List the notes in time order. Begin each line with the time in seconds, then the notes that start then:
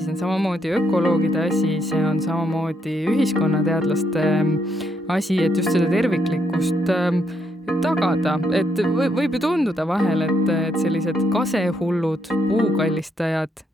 0.76 G3 C4 D#4 A#4
1.05 G3 C4 D#4 A#4
1.50 G3 C4 D#4 A#4
1.91 G3 C4 D#4 A#4
3.07 G3 C4 D#4 A#4
3.36 G3 D4 F4 A#4
3.81 G3 D4 F4 A#4
4.22 G3 D4 F4 A#4
5.38 G3 D4 F4 A#4
5.66 F3 C4 D#4 A#4
6.12 F3 C4 D#4 A#4
6.53 F3 C4 D#4 A#4
7.68 F3 C4 D#4 A#4
7.97 F3 C4 D#4 A#4
8.43 F3 C4 D#4 A#4
8.84 F3 C4 D#4 A#4
9.99 G3 C4 D#4 A#4
10.28 G3 C4 D#4 A#4
10.74 G3 C4 D#4 A#4
11.15 G3 C4 D#4 A#4
12.30 G3 C4 D#4 A#4
12.59 G3 D4 F4 A#4